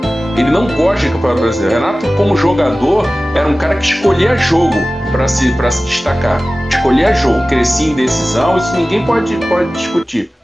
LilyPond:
<<
  \new Staff \with { instrumentName = "Mandolin" } { \time 6/8 \key f \lydian \tempo 4. = 60 e''8 f''8 e''4 c''8 c''8 | b'4. d''4 r8 | f''8 g''8 a''4 a''8 c'''8~ | c'''8 a''8 g''8 f''4 r8 |
e''8 f''8 e''4 d''8 e''8 | }
  \new Staff \with { instrumentName = "String section" } { \time 6/8 \key f \lydian << { <a' c'''>2. | <g' b''>2. | <a' c'''>2.~ | <a' c'''>2.~ |
<a' c'''>2. | } \\ { c''2. | d''2. | f''2.~ | f''2. |
c''2. | } >> }
  \new Staff \with { instrumentName = "Grand piano" } { \time 6/8 \key f \lydian <c' a' c''>4. <e' a' c''>4. | <d' g' b'>4. <d' g' b'>4. | <f' a' c''>4. <f' a' c''>4. | <f' a' c''>4. <f' a' c''>4. |
<c' a' c''>4. <e' a' c''>4. | }
  \new Staff \with { instrumentName = "Twelve-string acoustic guitar" } { \time 6/8 \key f \lydian <a, e a c' a'>4 <a c' e' a'>8 <a, e a c' e' a'>4 <a c' e' a'>8 | <g, d g b d' b'>4 <g b d' b'>8 <g, d g b d' b'>4 <g b d' b'>8 | <f c' f' a'>4 <f c' f' a'>8 <f c' f' a'>4 <c' f' a'>8 | <f c' f' a'>4 <f c' f' a'>8 <f c' f' a'>4 <c' f' a'>8 |
<a, e a c' a'>4 <a c' e' a'>8 <a, e a c' e' a'>4 <a c' e' a'>8 | }
  \new Staff \with { instrumentName = "Clean electric guitar" } { \time 6/8 \key f \lydian <a, e c' e' a'>4 <e c' e' a'>8 <a, e c' e' a'>8 <e c' e' a'>4 | <g, d g b d' g'>4 <g b d' g'>8 <g, d g b d' g'>8 <g b d' g'>4 | <f, c f a c' f'>4 <f a c' f'>8 <f, c f a c' f'>8 <f a c' f'>4 | <f, c f a c' f'>4 <f a c' f'>8 <f, c f a c' f'>8 <f a c' f'>4 |
<a, e a c' e'>4 <e a c' e'>8 <a, e a c' e'>8 <e a c' e'>4 | }
  \new Staff \with { instrumentName = "Upright bass" } { \clef bass \time 6/8 \key f \lydian a,,4. e,4. | g,,4. d,4. | f,,4. c,4. | f,,4. c,4. |
a,,4. e,4. | }
>>